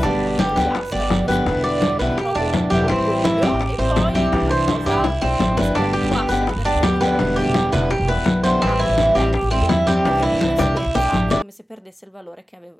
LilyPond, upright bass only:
\new Staff \with { instrumentName = "Upright bass" } { \clef bass \time 4/4 \key g \major \tempo 4 = 168 g,,16 g,,4~ g,,16 d,16 g,,8. g,,4 g,,8 | e,,16 e,,4~ e,,16 b,,16 e,,8. e,,4 e,,8 | a,,16 a,,4~ a,,16 e,16 a,,8. a,,4 b,,8 | c,16 c,4~ c,16 g,16 c,8. b,,8 a,,8 g,,8 |
g,,8. g,,8. g,,8. g,,8 d,4~ d,16 | e,,8. e,,8. e,,8. e,,8 b,,4~ b,,16 | a,,8. a,,8. a,,8. a,,8 e,4~ e,16 | c,8. c,8. c,8. c,16 b,,8 a,,8 g,,8 | }